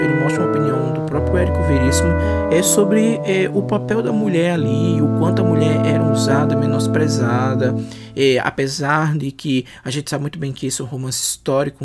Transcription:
Already playing: alto saxophone D#4, clarinet B4
0.01 tenor saxophone D#3
0.37 tenor saxophone A2, clarinet A4
0.71 tenor saxophone D#3
1.09 bass clarinet E2, tenor saxophone B2, alto saxophone D4, clarinet B4
1.47 tenor saxophone D3
1.86 tenor saxophone E3
2.23 tenor saxophone G#3
2.66 tenor saxophone E3
3.09 tenor saxophone D3
3.56 tenor saxophone B2
4.05 tenor saxophone D3
4.50 bass clarinet A2, tenor saxophone A3, alto saxophone C4, clarinet A4

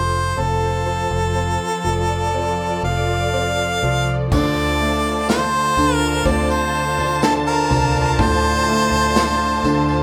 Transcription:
Already playing: fingered electric bass F1, grand piano F3, string section F3 F4 A4 C5, harmonica C5
0.37 fingered electric bass F1, grand piano C4, harmonica A4
0.86 grand piano F3
1.11 fingered electric bass F1
1.35 grand piano C4
1.84 fingered electric bass F1, grand piano F3, string section D5
2.34 grand piano C4
2.83 fingered electric bass F1, grand piano F3, harmonica F5
3.34 grand piano C4
3.83 fingered electric bass C2, grand piano F3
4.31 fingered electric bass D2, string section D3 D4 F4 C5, grand piano D3, harmonica D5, violin section A5, kick, floor tom, crash, tambourine
4.80 grand piano A3
5.28 grand piano F4, harmonica C5, snare, tambourine
5.77 fingered electric bass D2, grand piano D3, tambourine
5.94 harmonica A#4
6.25 fingered electric bass D2, grand piano C4, harmonica D5, kick, floor tom, tambourine
6.50 harmonica C5, tambourine
6.75 tambourine
6.98 floor tom, tambourine
7.22 grand piano D3, harmonica A4, snare, tambourine
7.47 harmonica A#4
7.71 fingered electric bass C2, floor tom, tambourine
7.95 floor tom, tambourine
8.19 fingered electric bass D2, grand piano A2, harmonica C5, kick, floor tom, tambourine
8.68 grand piano A3
8.92 fingered electric bass D2
9.16 grand piano F4, snare, tambourine
9.63 fingered electric bass D2, grand piano D3, floor tom, tambourine
9.88 tambourine

